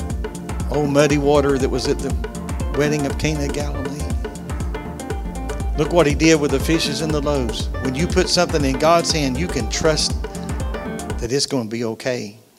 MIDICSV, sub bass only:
0, 0, Header, 1, 2, 480
1, 0, Start_track
1, 0, Key_signature, -1, "minor"
1, 0, Tempo, 500000
1, 99, Time_signature, 4, 2, 24, 8
1, 10806, End_track
2, 0, Start_track
2, 0, Title_t, "Sub bass"
2, 0, Program_c, 0, 38
2, 95, Note_on_c, 0, 38, 98
2, 181, Note_off_c, 0, 38, 0
2, 1301, Note_on_c, 0, 38, 86
2, 1383, Note_off_c, 0, 38, 0
2, 1438, Note_on_c, 0, 33, 100
2, 1500, Note_off_c, 0, 33, 0
2, 1780, Note_on_c, 0, 33, 96
2, 1939, Note_off_c, 0, 33, 0
2, 2020, Note_on_c, 0, 38, 99
2, 2103, Note_off_c, 0, 38, 0
2, 2980, Note_on_c, 0, 26, 77
2, 3063, Note_off_c, 0, 26, 0
2, 3115, Note_on_c, 0, 36, 92
2, 3356, Note_on_c, 0, 26, 100
2, 3371, Note_off_c, 0, 36, 0
2, 3419, Note_off_c, 0, 26, 0
2, 3597, Note_on_c, 0, 41, 81
2, 3659, Note_off_c, 0, 41, 0
2, 3836, Note_on_c, 0, 38, 88
2, 3899, Note_off_c, 0, 38, 0
2, 3940, Note_on_c, 0, 38, 96
2, 4023, Note_off_c, 0, 38, 0
2, 5034, Note_on_c, 0, 26, 87
2, 5098, Note_off_c, 0, 26, 0
2, 5134, Note_on_c, 0, 33, 82
2, 5552, Note_off_c, 0, 33, 0
2, 5613, Note_on_c, 0, 33, 101
2, 5776, Note_off_c, 0, 33, 0
2, 5858, Note_on_c, 0, 38, 98
2, 5942, Note_off_c, 0, 38, 0
2, 6817, Note_on_c, 0, 26, 80
2, 6902, Note_off_c, 0, 26, 0
2, 6952, Note_on_c, 0, 36, 91
2, 7189, Note_on_c, 0, 26, 107
2, 7204, Note_off_c, 0, 36, 0
2, 7255, Note_off_c, 0, 26, 0
2, 7433, Note_on_c, 0, 41, 84
2, 7497, Note_off_c, 0, 41, 0
2, 7669, Note_on_c, 0, 38, 87
2, 7735, Note_off_c, 0, 38, 0
2, 7777, Note_on_c, 0, 38, 93
2, 7862, Note_off_c, 0, 38, 0
2, 8974, Note_on_c, 0, 38, 85
2, 9060, Note_off_c, 0, 38, 0
2, 9111, Note_on_c, 0, 33, 94
2, 9176, Note_off_c, 0, 33, 0
2, 9455, Note_on_c, 0, 33, 97
2, 9617, Note_off_c, 0, 33, 0
2, 9697, Note_on_c, 0, 38, 98
2, 9782, Note_off_c, 0, 38, 0
2, 10656, Note_on_c, 0, 26, 80
2, 10741, Note_off_c, 0, 26, 0
2, 10806, End_track
0, 0, End_of_file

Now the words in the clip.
old muddy water that was at the wedding of Cana of Galilee. Look what He did with the fishes and the loaves. When you put something in God's hand, you can trust that it's going to be okay.